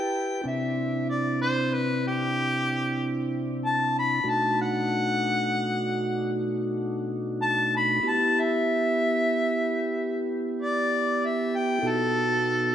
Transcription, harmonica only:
0.00 0.45 G5 medium
0.47 1.08 E5 medium
1.10 1.40 D5 medium
1.41 1.76 C5 loud
1.74 2.04 B4 medium
2.07 3.28 G4 loud
3.66 3.94 A5 loud
3.99 4.31 B5 loud
4.29 4.58 A5 loud
4.62 6.45 F#5 loud
7.42 7.72 A5 loud
7.77 8.10 B5 loud
8.09 8.42 A5 loud
8.40 10.24 E5 loud
10.62 11.27 D5 loud
11.25 11.58 E5 medium
11.56 11.90 G5 loud
11.88 12.74 A4 loud

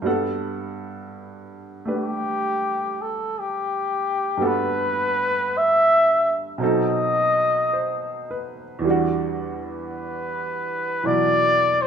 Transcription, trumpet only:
1.93 3.03 G4 medium
3.02 3.40 A4 medium
3.39 4.48 G4 medium
4.47 5.59 B4 medium
5.58 6.48 E5 medium
6.67 8.49 D#5 medium
9.65 11.07 B4 medium
11.06 11.83 D5 loud
11.82 11.86 C5 medium

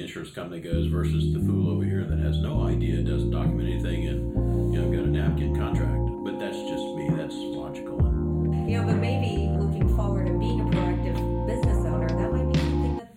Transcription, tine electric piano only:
0.71 2.45 G3 medium
0.71 2.45 A#3 medium
0.71 2.46 D4 medium
0.71 2.46 F4 medium
2.53 4.27 A3 medium
2.53 4.27 C4 medium
2.53 4.28 D4 medium
2.53 4.28 F4 medium
4.34 7.90 G#3 medium
4.34 7.90 C4 medium
4.34 7.91 D4 medium
4.34 7.91 F4 medium
7.98 9.72 G3 medium
7.98 9.72 A#3 medium
7.98 9.73 D4 medium
7.98 9.73 F4 medium
9.80 11.53 A3 medium
9.80 11.54 C4 medium
9.80 11.55 D4 medium
9.80 11.55 F4 medium
11.62 12.99 G#3 medium
11.62 12.99 C4 medium
11.62 12.99 D4 medium
11.62 12.99 F4 loud

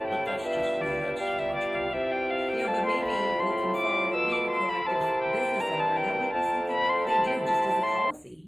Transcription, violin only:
0.07 0.26 G5 medium
0.27 0.34 F5 medium
0.45 0.83 E5 medium
0.81 1.18 D5 medium
1.19 1.40 F5 medium
1.38 1.55 E5 medium
1.56 1.76 D5 medium
1.75 1.94 F5 medium
1.93 2.13 E5 medium
2.12 2.32 G5 medium
2.30 2.51 F5 medium
2.49 2.69 G5 medium
2.67 2.85 A5 medium
2.86 3.03 C6 medium
3.04 3.42 B5 medium
3.40 3.76 C6 medium
3.77 4.13 D6 medium
4.14 4.34 E6 medium
4.32 4.50 D6 medium
4.50 4.70 C6 medium
4.69 4.88 B5 medium
4.87 5.22 A5 medium
5.22 5.62 G5 medium
5.61 5.81 A#5 medium
5.79 5.98 A5 medium
5.97 6.33 G5 medium
6.33 6.70 A5 medium
6.71 6.91 B5 medium
6.90 7.07 C6 medium
7.07 7.25 A5 medium
7.27 7.34 G5 medium
7.45 7.84 A5 medium
7.83 8.11 C6 medium

